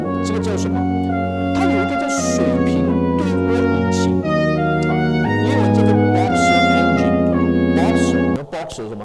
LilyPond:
<<
  \new Staff \with { instrumentName = "Trumpet section" } { \time 6/8 \key ges \major \tempo 4. = 57 des''8 bes'8 ges''8 f''4. | ees''8 des''8 ces''8 bes'4. | \key cis \mixolydian dis''8 eis''8 fis''8 ais''8 gis''8 fis''8 | eis''4 dis''8 cis''4. | }
  \new Staff \with { instrumentName = "French horn section" } { \time 6/8 \key ges \major des'2.~ | des'4. des'4. | \key cis \mixolydian dis'4. dis'4. | cis'4. cis'4. | }
  \new Staff \with { instrumentName = "Trombone section" } { \time 6/8 \key ges \major bes4. des'4. | ces'4. bes4. | \key cis \mixolydian ais4. b4. | b4. b4. | }
  \new Staff \with { instrumentName = "Euphonium" } { \clef bass \time 6/8 \key ges \major bes2~ bes8 r8 | aes4. ges4. | \key cis \mixolydian fis4. gis4. | gis4. gis4. | }
  \new Staff \with { instrumentName = "Tuba" } { \clef bass \time 6/8 \key ges \major ges,2~ ges,8 r8 | f,4. ges,4. | \key cis \mixolydian dis,4. gis,4. | eis,2. | }
>>